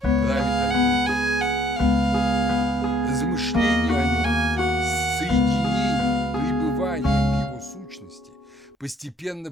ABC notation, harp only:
X:1
M:5/8
L:1/8
Q:1/4=86
K:Dbmix
V:1 name="Harp"
C A C A2 | C A C A2 | B, G B, G2 | C A C A2 |
D z4 |]